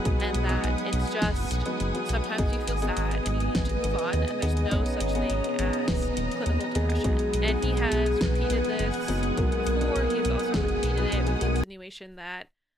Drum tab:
HH |xxxxxxxxxxxxxxxx|xxxxxxxxxxxxxxxx|xxxxxxxxxxxxxxxx|xxxxxxxxxxxxxxxx|
SD |--------o-------|--------o-------|--------o-------|--------o-------|
BD |o-------o-------|o-------o-------|o-------o-------|o-------o-------|

HH |xxxxxxxxxxxxxxxx|
SD |--------o-------|
BD |o-------o-------|